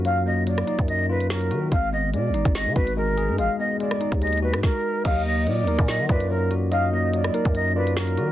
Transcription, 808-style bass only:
X:1
M:4/4
L:1/16
Q:1/4=144
K:Ebm
V:1 name="808-style bass" clef=bass
G,,6 z G,,6- G,, E,2 | A,,,4 C,3/2 A,,,3/2 A,,,2 E, A,,,4- A,,, A,, | A,,, z6 E,,4 A,, z4 | E,,4 B,,3/2 E,,3/2 B,,2 E, G,,6- |
G,,6 z G,,6- G,, E,2 |]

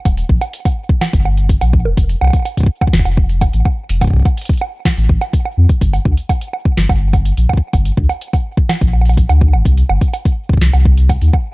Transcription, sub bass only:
X:1
M:4/4
L:1/16
Q:1/4=125
K:Gm
V:1 name="Sub bass" clef=bass
E,,, z B,,, z6 G,,,4 B,,,2 E,,, | F,,, z C,, z4 z F,,, F,,,4 A,,, z2 | F,,, z C,, z6 A,,, A,,, z3 F,, z | G,,, z D,, z4 z G,,, G,,,4 B,,, z2 |
G,,, z D,, z6 B,,,4 D,,2 G,,, | C,, z G,,, z4 z C,, C,,4 E,, z2 |]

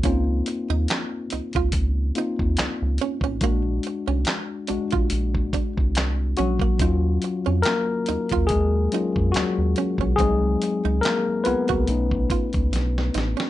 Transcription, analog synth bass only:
X:1
M:4/4
L:1/16
Q:"Swing 16ths" 1/4=71
K:Bbm
V:1 name="Analog synth bass" clef=bass
D,,2 z E,, z2 D,, D,, D,,2 z E,, D,, D,, z =A,,, | B,,,2 z C,, z2 B,,, B,,, B,,,2 z C,,3 B,,,2 | E,,2 z F,, z2 E,, E,, E,,2 z F,, E,, E,, z _C,, | C,,2 z D,, z2 C,, C,, =B,,,2 z ^C,, B,,,2 =A,,, z |]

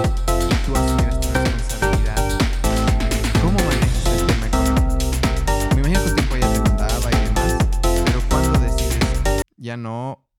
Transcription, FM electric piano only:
X:1
M:4/4
L:1/16
Q:"Swing 16ths" 1/4=127
K:F
V:1 name="FM electric piano"
z2 [F,CFAe]2 z2 [C,CGBe]4- [C,CGBe] [C,CGBg] z3 [G,DGBg] | z2 [G,DGBg]2 z2 [A,,CGAe]4- [A,,CGAe] z [A,,CGAe] z [F,CGAa]2 | z2 [F,CFAe]2 z2 [C,CGBe]4- [C,CGBe] z [CGBe] z [G,DGBb]2 | z2 [G,DGBg]2 z2 [A,,CGAe]4- [A,,CGAe] z [A,,CGAe] z [F,CGAa]2 |
z2 [F,CFAe]2 z2 [C,CGBe]4- [C,CGBe] z [CGBe] z [G,DGBb]2 |]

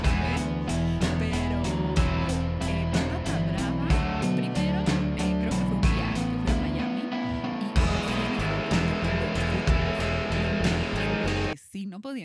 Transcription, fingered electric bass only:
X:1
M:6/8
L:1/8
Q:3/8=62
K:Emix
V:1 name="Fingered electric bass" clef=bass
E,,, D,, E,,, E,,, E,,, D,, | E,,, E,,, E,,,2 =G,,, B,,, | D,, B,, D,, D,, D,, B,,, | A,,, A,,, D,, z3 |
E,,, B,,, G,,, E,,, E,,, E,,, | E,,, E,,, E,,, E,,, G,,, F,,, |]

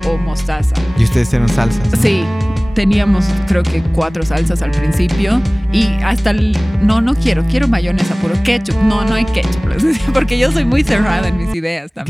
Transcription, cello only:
X:1
M:4/4
L:1/16
Q:"Swing 16ths" 1/4=83
K:Gdor
V:1 name="Cello" clef=bass
^F,2 z2 F,3 ^G,4 A,4 z | G,4 E,3 E,2 D,3 G,3 G,- | G,2 z2 G,3 E,4 G,4 z | A,4 ^F,3 F,2 E,3 A,3 A, |]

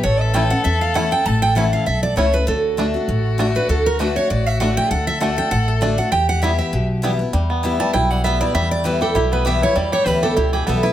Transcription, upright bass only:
X:1
M:4/4
L:1/8
Q:"Swing" 1/4=198
K:Edor
V:1 name="Upright bass" clef=bass
A,,,4 E,,4 | A,,,4 B,,,2 C,,2 | D,,4 A,,,4 | D,,4 A,,,4 |
D,,4 A,,,4 | E,,4 B,,,4 | E,,4 B,,,4 | E,,4 B,,,4 |
E,,2 D,,2 C,,2 B,,,2 |]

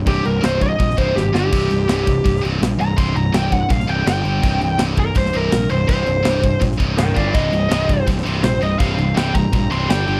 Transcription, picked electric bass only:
X:1
M:4/4
L:1/8
Q:1/4=165
K:Cm
V:1 name="Picked electric bass" clef=bass
C,,, C,,, C,,,2 B,,, C,,, A,,, G,,, | C,,, C,,, C,,,2 C,,, C,,, B,,, C,,, | C,,, C,,, C,,,2 B,,, C,,, G,,, G,,, | C,,, C,,, C,,,2 C,,, C,,, B,,, C,,, |
C,,, C,,, C,,,2 B,,, C,,, C,,, G,,, | C,,, C,,, C,,,2 C,,, C,,, B,,, C,,, | C,,, C,,, C,,,2 B,,, C,,, G,,, G,,, |]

